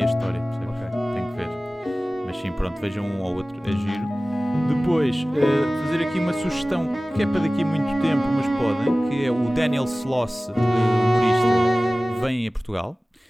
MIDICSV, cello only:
0, 0, Header, 1, 2, 480
1, 0, Start_track
1, 0, Key_signature, 5, "minor"
1, 0, Tempo, 911854
1, 8, Time_signature, 4, 2, 24, 8
1, 1929, Tempo, 870827
1, 3849, Tempo, 854701
1, 6724, End_track
2, 0, Start_track
2, 0, Title_t, "Cello"
2, 0, Program_c, 0, 42
2, 6, Note_on_c, 0, 61, 41
2, 432, Note_off_c, 0, 61, 0
2, 482, Note_on_c, 0, 66, 53
2, 712, Note_off_c, 0, 66, 0
2, 722, Note_on_c, 0, 68, 41
2, 966, Note_on_c, 0, 66, 44
2, 974, Note_off_c, 0, 68, 0
2, 1213, Note_on_c, 0, 64, 40
2, 1221, Note_off_c, 0, 66, 0
2, 1458, Note_on_c, 0, 63, 41
2, 1466, Note_off_c, 0, 64, 0
2, 1688, Note_off_c, 0, 63, 0
2, 1691, Note_on_c, 0, 61, 42
2, 1922, Note_off_c, 0, 61, 0
2, 2168, Note_on_c, 0, 59, 73
2, 2884, Note_on_c, 0, 63, 64
2, 2893, Note_off_c, 0, 59, 0
2, 3497, Note_on_c, 0, 61, 62
2, 3505, Note_off_c, 0, 63, 0
2, 3616, Note_on_c, 0, 59, 69
2, 3624, Note_off_c, 0, 61, 0
2, 3732, Note_on_c, 0, 63, 59
2, 3741, Note_off_c, 0, 59, 0
2, 3849, Note_off_c, 0, 63, 0
2, 3852, Note_on_c, 0, 61, 75
2, 4812, Note_on_c, 0, 59, 77
2, 4820, Note_off_c, 0, 61, 0
2, 5533, Note_off_c, 0, 59, 0
2, 5766, Note_on_c, 0, 66, 94
2, 6724, Note_off_c, 0, 66, 0
2, 6724, End_track
0, 0, End_of_file